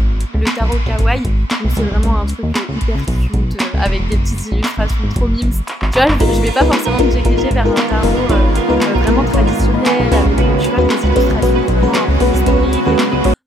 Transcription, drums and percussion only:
0.21 closed hi-hat
0.47 snare, clap, closed hi-hat
0.72 kick, closed hi-hat
0.99 kick, closed hi-hat
1.25 kick, closed hi-hat
1.50 snare, clap, closed hi-hat
1.77 closed hi-hat
1.91 kick
2.03 kick, closed hi-hat
2.29 closed hi-hat
2.55 snare, clap, closed hi-hat
2.81 kick, closed hi-hat
3.07 kick, closed hi-hat
3.33 kick, closed hi-hat
3.59 snare, clap, closed hi-hat
3.86 closed hi-hat
4.12 kick, closed hi-hat
4.38 closed hi-hat
4.64 snare, clap, closed hi-hat
4.90 kick, closed hi-hat
5.16 kick, closed hi-hat
5.42 kick, closed hi-hat
5.68 clap, closed hi-hat
5.82 clap
5.94 clap, closed hi-hat
6.08 clap
6.20 kick, closed hi-hat, crash
6.47 closed hi-hat
6.73 snare, clap, closed hi-hat
6.99 kick, closed hi-hat
7.25 kick, closed hi-hat
7.51 kick, closed hi-hat
7.77 snare, clap, closed hi-hat
8.03 open hi-hat
8.29 kick, closed hi-hat
8.55 closed hi-hat
8.81 snare, clap, closed hi-hat
9.07 kick, closed hi-hat
9.33 kick, closed hi-hat
9.59 kick, closed hi-hat
9.85 snare, clap, closed hi-hat
10.12 open hi-hat
10.26 kick
10.38 kick, closed hi-hat
10.64 closed hi-hat
10.90 snare, clap, closed hi-hat
11.16 kick, closed hi-hat
11.42 kick, closed hi-hat
11.68 kick, closed hi-hat
11.94 snare, clap, closed hi-hat
12.20 open hi-hat
12.46 kick, closed hi-hat
12.73 closed hi-hat
12.99 snare, clap, closed hi-hat
13.24 kick, open hi-hat

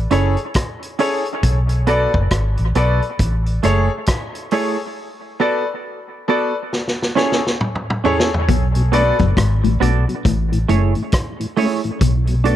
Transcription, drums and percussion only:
0.11 closed hi-hat
0.37 closed hi-hat
0.54 kick, cross-stick, closed hi-hat
0.83 closed hi-hat
0.99 open hi-hat
1.25 closed hi-hat
1.43 kick, closed hi-hat
1.69 closed hi-hat
1.87 closed hi-hat
2.14 kick
2.31 kick, cross-stick, closed hi-hat
2.57 closed hi-hat
2.75 closed hi-hat
3.02 closed hi-hat
3.19 kick, closed hi-hat
3.46 closed hi-hat
3.63 closed hi-hat
4.06 kick, cross-stick, closed hi-hat
4.35 closed hi-hat
4.51 open hi-hat
6.73 snare
6.88 snare
7.02 snare
7.17 snare
7.32 snare
7.47 snare
7.61 mid tom
7.75 mid tom
7.90 mid tom
8.04 floor tom
8.20 snare
8.34 floor tom
8.49 kick, closed hi-hat
8.75 closed hi-hat
8.93 closed hi-hat
9.19 kick, closed hi-hat
9.37 kick, cross-stick, closed hi-hat
9.64 closed hi-hat
9.82 closed hi-hat
10.09 closed hi-hat
10.25 kick, closed hi-hat
10.53 closed hi-hat
10.69 closed hi-hat
10.95 closed hi-hat
11.12 kick, cross-stick, closed hi-hat
11.41 closed hi-hat
11.57 open hi-hat
11.84 closed hi-hat
12.01 kick, closed hi-hat
12.27 closed hi-hat
12.45 closed hi-hat

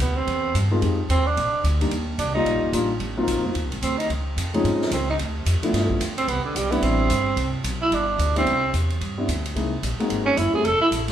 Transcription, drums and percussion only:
0.27 kick, ride
0.55 kick, hi-hat pedal, ride
0.82 kick, ride
1.10 kick, hi-hat pedal, ride
1.37 kick, ride
1.64 kick, hi-hat pedal, ride
1.81 ride
1.91 kick, ride
2.18 kick, hi-hat pedal, ride
2.46 kick, ride
2.73 kick, hi-hat pedal, ride
3.00 kick, ride
3.27 kick, hi-hat pedal, ride
3.55 kick, ride
3.72 ride
3.82 kick, hi-hat pedal, ride
4.00 ride
4.10 kick, ride
4.37 kick, hi-hat pedal, ride
4.54 ride
4.64 kick, ride
4.81 snare
4.91 kick, hi-hat pedal, ride
5.19 kick, ride
5.46 kick, hi-hat pedal, ride
5.63 ride
5.74 kick, snare, ride
5.90 kick
6.01 kick, hi-hat pedal, ride
6.18 ride
6.28 kick, ride
6.55 kick, hi-hat pedal, ride
6.72 ride
6.82 kick, ride
7.10 kick, hi-hat pedal, ride
7.37 kick, ride
7.64 kick, hi-hat pedal, ride
7.91 kick, ride
8.19 kick, hi-hat pedal, ride
8.36 ride
8.46 kick, ride
8.74 kick, hi-hat pedal, ride
8.90 ride
9.01 kick, ride
9.28 kick, hi-hat pedal, ride
9.46 ride
9.56 kick, ride
9.83 kick, hi-hat pedal, ride
10.00 ride
10.10 kick, ride
10.37 kick, hi-hat pedal, ride
10.64 kick, ride
10.91 kick, hi-hat pedal, ride
11.08 snare, ride

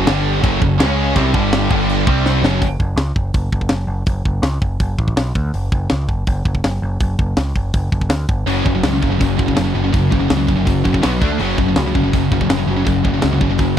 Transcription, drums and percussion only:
0.07 snare, china
0.44 kick, china
0.62 kick
0.80 snare, china
1.16 kick, china
1.34 kick
1.53 snare, china
1.71 kick
1.89 china
2.07 kick
2.26 snare
2.44 snare
2.62 kick, open hi-hat
2.80 kick
2.98 snare, open hi-hat
3.16 kick
3.34 kick, open hi-hat
3.52 kick
3.61 kick
3.69 snare, open hi-hat
4.06 kick, open hi-hat
4.25 kick
4.43 snare, open hi-hat
4.62 kick
4.80 kick, open hi-hat
4.99 kick
5.08 kick
5.17 snare, open hi-hat
5.35 kick
5.54 open hi-hat
5.72 kick
5.90 snare, open hi-hat
6.09 kick
6.27 kick, open hi-hat
6.45 kick
6.55 kick
6.64 snare, open hi-hat
7.00 kick, open hi-hat
7.19 kick
7.37 snare, open hi-hat
7.56 kick
7.74 kick, open hi-hat
7.92 kick
8.01 kick
8.10 snare, open hi-hat
8.29 kick
8.47 open hi-hat
8.66 kick
8.83 snare, open hi-hat
9.02 kick
9.21 kick, open hi-hat
9.39 kick
9.48 kick
9.57 snare, open hi-hat
9.93 kick, open hi-hat
10.12 kick
10.30 snare, open hi-hat
10.48 kick
10.67 kick, open hi-hat
10.85 kick
10.94 kick
11.03 snare, open hi-hat
11.22 kick
11.40 open hi-hat
11.58 kick
11.76 snare, open hi-hat
11.95 kick
12.13 kick, open hi-hat
12.32 kick
12.41 kick
12.50 snare, open hi-hat
12.86 kick, open hi-hat
13.05 kick
13.22 snare, open hi-hat
13.41 kick
13.58 kick, open hi-hat

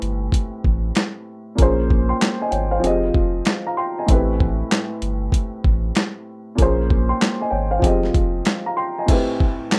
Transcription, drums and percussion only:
0.02 closed hi-hat
0.32 kick, closed hi-hat
0.64 kick
0.95 snare, clap, closed hi-hat
1.58 kick, closed hi-hat
1.90 kick
2.22 snare, clap, closed hi-hat
2.52 closed hi-hat
2.84 closed hi-hat
3.14 kick
3.45 snare, clap, closed hi-hat
4.08 kick, closed hi-hat
4.40 kick
4.71 snare, clap, closed hi-hat
5.02 closed hi-hat
5.32 kick, closed hi-hat
5.64 kick
5.95 snare, clap, closed hi-hat
6.58 kick, closed hi-hat
6.90 kick
7.22 snare, clap, closed hi-hat
7.82 kick, closed hi-hat
8.03 snare
8.14 kick, closed hi-hat
8.45 snare, clap, closed hi-hat
9.08 kick, closed hi-hat, crash
9.40 kick
9.71 snare, clap, closed hi-hat

